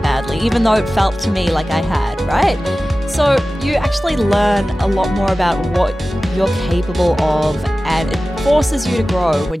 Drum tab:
HH |xxxxxxxxxxxxxxxx|xxxxxxxxxxxxxxxx|xxxxxxxxxxxxxxxx|xxoxxxoxxxoxxxox|
SD |----o-------o---|----o-------o---|----o-------o---|----o-------o---|
BD |o---o---o---o---|o---o---o---o---|o---o--oo---o---|o---o---o---o---|

HH |xxoxxxoxxxoxxxox|
SD |----o-------o---|
BD |o---o---o---o---|